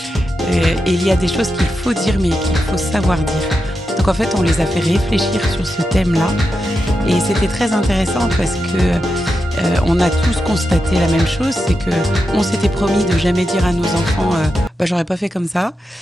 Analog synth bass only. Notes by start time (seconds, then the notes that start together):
0.15 F1
0.52 F1
0.87 F2
1.24 F1
1.59 D#1
2.07 D#1
2.44 D#1
2.79 D#2
3.16 D#1
3.51 G1
3.99 G1
4.36 G1
4.71 G2
5.08 G1
5.43 G1
5.91 G#1
6.28 G#1
6.63 G#2
7.00 G#1
7.35 G#1
7.83 F1
8.20 F1
8.55 F2
8.92 F1
9.27 D#1
9.75 D#1
10.12 D#1
10.47 D#2
10.84 D#1
11.19 G1
11.67 G1
12.04 G1
12.39 G2
12.76 G1
13.11 G1
13.59 G#1
13.96 G#1
14.31 G#2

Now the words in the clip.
et il y a des choses qu'il faut dire, mais qu'il faut savoir dire. Donc en fait, on les a fait réfléchir sur ce thème-là. Et c'était très intéressant parce que euh, on a tous constaté la même chose, c'est que on s'était promis de jamais dire à nos enfants, euh, bah j'aurais pas fait comme ça.